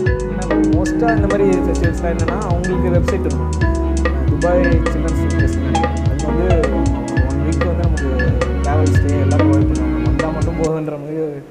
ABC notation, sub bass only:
X:1
M:4/4
L:1/8
Q:"Swing 16ths" 1/4=135
K:C#dor
V:1 name="Sub bass" clef=bass
G,,,3 F,,,4 B,,,- | B,,, A,,,2 F,,, D,,4 | C,,3 B,,,4 E,,- | E,, D,,2 B,,,4 z |
D,,3 C,,4 F,,- | F,, F,,2 C,, A,,,4 |]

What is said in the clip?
ஏன்னா மோஸ்ட்டாக இந்த மாதிரி ஃபெஸ்டிவல்ஸ்லாம் என்னென்னா அவங்களுக்கு வெப்சைட் இருக்கும். துபாய் சில்ட்ரன்ஸ் ஃபிலிம் ஃபெஸ்ட் நினைக்கிறேன். அதுக்கு வந்து அவங்க உனக்கு ஒன் வீக் வந்து நமக்கு ட்ராவல் ஸ்டே எல்லாம் ப்ரொவைட் பண்ணுவாங்க. நம்ம வந்தால் மட்டும் போதுன்ற மாதிரி